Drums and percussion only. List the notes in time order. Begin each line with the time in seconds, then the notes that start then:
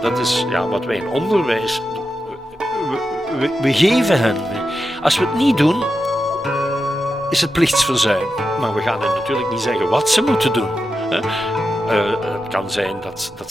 0.06 high woodblock
0.69 low woodblock
1.34 high woodblock
1.97 low woodblock
2.62 high woodblock
3.27 low woodblock
3.91 high woodblock
4.56 low woodblock
5.19 high woodblock
5.82 low woodblock
6.46 high woodblock
7.10 low woodblock
7.74 high woodblock
8.38 low woodblock
9.02 high woodblock
9.65 low woodblock
10.28 high woodblock
10.92 low woodblock
11.55 high woodblock
12.21 low woodblock
12.85 high woodblock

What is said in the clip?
dat is ja, wat wij in onderwijs. We, we, geven hen. Als we het niet doen, is het plichtsverzuim. Maar we gaan hen natuurlijk niet zeggen wat ze moeten doen. Uh, het kan zijn dat, dat